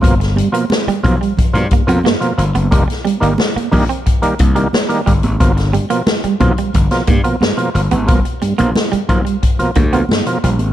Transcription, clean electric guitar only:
X:1
M:4/4
L:1/16
Q:1/4=90
K:Flyd
V:1 name="Clean electric guitar"
z2 G, ^A, z G, z G, z2 A, B, A, z2 B, | z2 G, _B, z B, z C z2 B, G, z2 G, z | z2 G, ^A, z G, z G, z2 A, B, A, z2 B, | z2 G, ^A, z G, z G, z2 A, B, z2 G, z |]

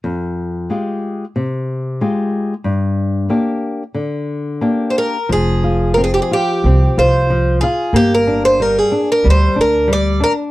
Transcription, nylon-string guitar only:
X:1
M:4/4
L:1/8
Q:1/4=92
K:Fdor
V:1 name="Nylon-string guitar"
F,,2 [A,FG]2 C,2 [A,FG]2 | G,,2 [B,DG]2 D,2 [B,DG]2 | F, F C F C F F, F | B, D G, D G, D G, D |]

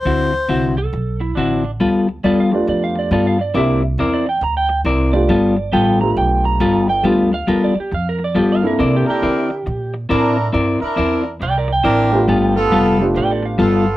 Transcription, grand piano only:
X:1
M:4/4
L:1/8
Q:"Swing" 1/4=137
K:Gmix
V:1 name="Grand piano"
z8 | z3 [A,B,DFG]3 z2 | [_B,CDEG] z6 [A,=B,DFG] | z3 [A,B,DFG]3 z2 |
[A,B,DFG] z6 [_B,CDEA]- | [_B,CDEA]2 z6 | z6 z [A,B,DFG]- | [A,B,DFG]2 z [A,B,DFG]3 z2 |]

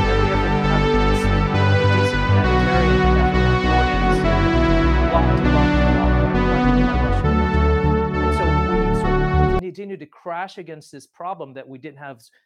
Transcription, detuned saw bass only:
X:1
M:4/4
L:1/16
Q:1/4=100
K:D
V:1 name="Detuned saw bass" clef=bass
G,,, z G,,, z G,,, z G,,, z G,,, z G,, z G,, z G,,, G,, | B,,, z B,,, z B,,, z B,,, z B,,, z F,,, z F,,, z B,,, F,,, | B,,, z B,,, z B,,, z B,,, z B,,, z F,,, z F,,, z B,,, F,,, | D,, z D,, z D,, z D,, z D,, z D,,, z D,,, z D,, D,,, |]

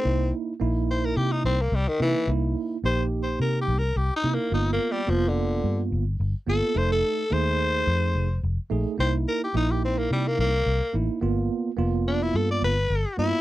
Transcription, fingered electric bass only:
X:1
M:4/4
L:1/16
Q:1/4=107
K:Gdor
V:1 name="Fingered electric bass" clef=bass
C,,2 z2 B,,,4 C,2 C,,2 C,, z C, z | C,,2 z2 B,,,4 C,2 C,,2 C,, z C, z | G,,,2 z2 F,,,4 G,,2 G,,,2 G,,, z G,,, z | F,,,2 z2 _E,,4 F,,2 F,,,2 F,,, z B,,, z |
C,,2 z2 B,,,4 C,2 C,,2 C,, z A,,, z | G,,,2 z2 F,,,4 G,,2 G,,,2 G,,, z G,, z |]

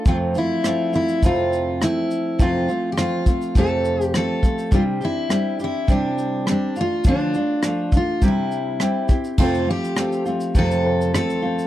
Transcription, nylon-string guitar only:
X:1
M:4/4
L:1/8
Q:"Swing 16ths" 1/4=103
K:F
V:1 name="Nylon-string guitar"
[F,,C,F,A,CF] [F,A,CF] [F,A,CF] [F,A,CF] [F,,C,F,A,CF]2 [F,A,C]2 | [F,,C,F,A,CF] [F,A,CF] [F,A,CF] [F,A,CF] [F,,C,F,A,CF]2 [F,A,CF] [F,A,CF] | [C,G,CDG] [CDG] [G,CDG] [CDG] [C,G,CDG]2 [G,CDG] [A,DF] | [D,F,A,DF] [A,DF] [F,A,DF] [A,DF] [C,G,CEG]2 [G,CEG] [CEG] |
[F,,C,F,A,CF] [F,A,CF] [F,A,CF] [F,A,CF] [F,,C,F,A,CF]2 [F,A,CF] [F,A,CF] |]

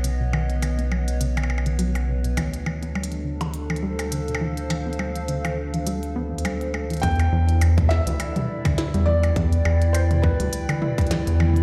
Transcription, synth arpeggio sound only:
X:1
M:4/4
L:1/16
Q:"Swing 16ths" 1/4=103
K:Ephr
V:1 name="Synth arpeggio sound" clef=bass
^C, B,, ^D, z D, B, ^F, z C, D, z D, F, z C, B,, | E, z E, B, G, z D, E, z E, G, z D, B,, E, z | E, B, G, z D, E, z E, G, z B, E,, G, z A, E, | E, z E, z E,, z2 E, E, G, z D, E G, E, z |
E, z E,, z2 E, E, G, z D, E G, E, z E, z |]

